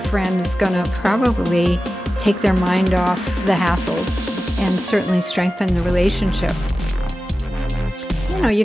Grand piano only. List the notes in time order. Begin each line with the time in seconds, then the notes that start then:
0.05 C5
0.45 C5
0.75 C5
1.05 C5
1.35 C5
1.66 C#5
1.86 C5
2.16 C5
2.46 C5
2.66 C5
3.27 C5
3.67 C5
3.97 C5
4.27 C5
4.58 C5
4.88 C#5
5.08 D#5
5.38 F5